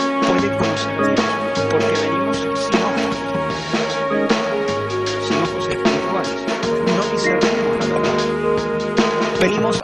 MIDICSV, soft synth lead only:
0, 0, Header, 1, 2, 480
1, 0, Start_track
1, 0, Tempo, 779221
1, 243, Time_signature, 4, 2, 24, 8
1, 6036, End_track
2, 0, Start_track
2, 0, Title_t, "Soft synth lead"
2, 0, Program_c, 0, 80
2, 0, Note_on_c, 0, 66, 99
2, 160, Note_off_c, 0, 66, 0
2, 245, Note_on_c, 0, 73, 106
2, 579, Note_off_c, 0, 73, 0
2, 617, Note_on_c, 0, 73, 94
2, 931, Note_off_c, 0, 73, 0
2, 963, Note_on_c, 0, 70, 106
2, 1297, Note_off_c, 0, 70, 0
2, 1335, Note_on_c, 0, 73, 97
2, 1650, Note_off_c, 0, 73, 0
2, 2058, Note_on_c, 0, 73, 91
2, 2484, Note_off_c, 0, 73, 0
2, 2775, Note_on_c, 0, 68, 87
2, 2990, Note_off_c, 0, 68, 0
2, 3017, Note_on_c, 0, 66, 104
2, 3999, Note_off_c, 0, 66, 0
2, 4083, Note_on_c, 0, 70, 95
2, 4418, Note_off_c, 0, 70, 0
2, 4462, Note_on_c, 0, 70, 93
2, 4774, Note_off_c, 0, 70, 0
2, 4816, Note_on_c, 0, 66, 98
2, 5144, Note_off_c, 0, 66, 0
2, 5191, Note_on_c, 0, 70, 97
2, 5498, Note_off_c, 0, 70, 0
2, 5905, Note_on_c, 0, 70, 99
2, 6036, Note_off_c, 0, 70, 0
2, 6036, End_track
0, 0, End_of_file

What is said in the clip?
puede conocer a Dios, porque venimos sin ojos, sin ojos espirituales. No discernimos la verdad. Venimos